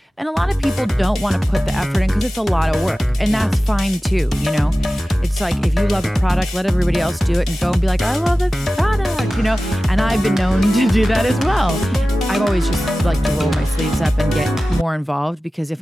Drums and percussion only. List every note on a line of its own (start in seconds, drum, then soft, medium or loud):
0.37 kick loud
0.37 closed hi-hat medium
0.51 closed hi-hat soft
0.63 open hi-hat loud
0.63 cowbell medium
0.77 closed hi-hat soft
0.89 kick medium
0.89 closed hi-hat medium
1.04 closed hi-hat medium
1.16 open hi-hat medium
1.31 closed hi-hat medium
1.42 kick loud
1.42 closed hi-hat medium
1.55 closed hi-hat medium
1.55 cowbell medium
1.68 open hi-hat medium
1.82 closed hi-hat medium
1.95 kick loud
1.95 closed hi-hat medium
2.09 closed hi-hat medium
2.21 open hi-hat medium
2.35 closed hi-hat soft
2.47 kick loud
2.47 closed hi-hat medium
2.62 closed hi-hat soft
2.73 open hi-hat loud
2.73 cowbell medium
2.88 closed hi-hat medium
3.00 kick medium
3.00 closed hi-hat medium
3.15 closed hi-hat medium
3.26 open hi-hat medium
3.40 closed hi-hat medium
3.53 kick loud
3.53 closed hi-hat medium
3.66 closed hi-hat medium
3.79 open hi-hat loud
3.93 closed hi-hat soft
4.05 kick loud
4.05 closed hi-hat loud
4.19 closed hi-hat soft
4.31 open hi-hat medium
4.45 open hi-hat medium
4.45 cowbell medium
4.57 kick loud
4.57 closed hi-hat medium
4.72 closed hi-hat soft
4.83 open hi-hat loud
4.83 cowbell loud
4.98 closed hi-hat medium
5.10 kick loud
5.10 closed hi-hat medium
5.24 closed hi-hat soft
5.36 open hi-hat loud
5.51 closed hi-hat soft
5.63 kick loud
5.63 closed hi-hat medium
5.77 closed hi-hat soft
5.77 cowbell medium
5.90 open hi-hat medium
6.04 closed hi-hat medium
6.16 kick loud
6.16 closed hi-hat medium
6.30 closed hi-hat medium
6.42 open hi-hat loud
6.56 closed hi-hat medium
6.68 kick loud
6.68 closed hi-hat medium
6.82 closed hi-hat soft
6.95 open hi-hat loud
6.95 cowbell medium
7.08 closed hi-hat medium
7.21 kick loud
7.21 closed hi-hat medium
7.34 closed hi-hat medium
7.47 open hi-hat loud
7.61 closed hi-hat medium
7.73 kick loud
7.73 closed hi-hat medium
7.88 closed hi-hat medium
7.99 open hi-hat loud
8.14 closed hi-hat medium
8.26 kick loud
8.26 closed hi-hat medium
8.40 closed hi-hat soft
8.53 open hi-hat medium
8.66 open hi-hat medium
8.66 cowbell medium
8.79 kick loud
8.79 closed hi-hat medium
8.93 closed hi-hat soft
9.05 open hi-hat loud
9.05 cowbell medium
9.19 cross-stick medium
9.19 closed hi-hat soft
9.31 kick medium
9.31 clap loud
9.31 closed hi-hat medium
9.45 closed hi-hat medium
9.58 open hi-hat loud
9.72 closed hi-hat medium
9.84 kick loud
9.84 closed hi-hat medium
9.99 closed hi-hat medium
9.99 cowbell medium
10.10 open hi-hat medium
10.25 closed hi-hat medium
10.37 kick loud
10.37 clap loud
10.37 closed hi-hat medium
10.51 closed hi-hat soft
10.62 cross-stick medium
10.62 open hi-hat loud
10.78 closed hi-hat medium
10.89 kick loud
10.89 closed hi-hat medium
11.04 clap soft
11.04 closed hi-hat soft
11.15 open hi-hat loud
11.15 cowbell medium
11.30 closed hi-hat soft
11.41 kick medium
11.41 clap loud
11.41 closed hi-hat medium
11.56 closed hi-hat medium
11.69 open hi-hat loud
11.83 closed hi-hat medium
11.94 kick loud
11.94 closed hi-hat loud
12.09 closed hi-hat medium
12.21 open hi-hat medium
12.35 cross-stick medium
12.35 closed hi-hat medium
12.47 kick loud
12.47 clap loud
12.47 closed hi-hat medium
12.61 closed hi-hat medium
12.73 open hi-hat loud
12.87 open hi-hat medium
12.87 cowbell medium
13.00 kick loud
13.00 closed hi-hat loud
13.14 closed hi-hat medium
13.25 open hi-hat loud
13.25 cowbell medium
13.40 cross-stick medium
13.40 closed hi-hat soft
13.52 kick medium
13.52 clap loud
13.52 closed hi-hat medium
13.66 closed hi-hat medium
13.79 open hi-hat medium
13.94 closed hi-hat medium
14.05 kick loud
14.05 closed hi-hat medium
14.20 closed hi-hat soft
14.20 cowbell medium
14.31 open hi-hat loud
14.46 closed hi-hat medium
14.58 kick loud
14.58 clap loud
14.58 closed hi-hat medium
14.73 closed hi-hat medium